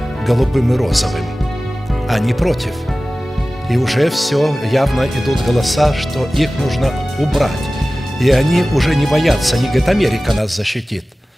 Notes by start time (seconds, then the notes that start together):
Already playing: D2 D3 A3 D4 F#4 A4 B4
0.16 A3 D4 E4 F#4 A4
0.42 E2 D4, kick
0.66 F#1
0.91 G#1 G#2 B3 D4 F#4 G#4, kick
1.41 F#4, kick
1.65 G#1
1.89 G#1 B3 D4 F#4 G#4, kick
2.14 B3 D4 F#4 A4
2.21 B4
2.30 C#4
2.39 B1 E4, kick
2.64 E1
2.88 F#1 A3 C#4 F#4 A4, kick
3.38 kick
3.63 F#1
3.87 A3 C#4 F#4 A4
4.11 A3 C#4 F#4 B4 A5
4.37 F#5 A5
4.62 E5
4.85 E1 B2 E3 G#3 B3 E4 G#4 G#5, kick, crash
5.11 G#5, closed hi-hat
5.35 E1 G#3 B3 E4 F#4, kick, snare, closed hi-hat
5.60 F#5, closed hi-hat, floor tom
5.74 snare
5.84 E1 E5, kick, closed hi-hat
6.09 closed hi-hat
6.34 E5, kick, snare, closed hi-hat
6.58 E1 G#3 B3 E4 F#4, closed hi-hat
6.73 floor tom
6.83 F#1 C#3 F#3 A3 C#4 F#4 G#4 F#5, kick, closed hi-hat
7.08 closed hi-hat
7.32 F#1 G#3 A3 C#4 F#4 A5, kick, snare, closed hi-hat
7.57 closed hi-hat, floor tom
7.71 snare
7.82 F#1, kick, closed hi-hat
8.06 closed hi-hat
8.31 A1 A5, kick, snare, closed hi-hat
8.54 A1 A3 C#4 F#4 G#4, closed hi-hat
8.69 floor tom
8.80 B1 B2 D3 F#3 B3 D4 F#4 B4 G#5 B5, kick, closed hi-hat
9.05 G#5, closed hi-hat
9.29 B1 B3 D4 F#4 B4, kick, snare, closed hi-hat
9.54 D5 F#5 D6, closed hi-hat, floor tom
9.79 B1 F#5, kick, closed hi-hat
10.04 closed hi-hat
10.28 G#5, kick, snare, closed hi-hat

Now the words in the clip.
голубым и розовым, а не против. И уже все, явно идут голоса, что их нужно убрать. И они уже не боятся, они говорят, Америка нас защитит.